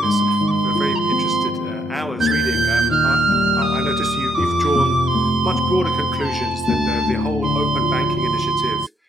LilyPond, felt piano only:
\new Staff \with { instrumentName = "Felt piano" } { \clef bass \time 3/4 \key f \mixolydian \tempo 4 = 82 aes,8 ees8 f8 c'4. | ees,8 bes,8 ees8 g4. | f,8 c8 a8 c'4. | d,8 a,8 d8 f4. | }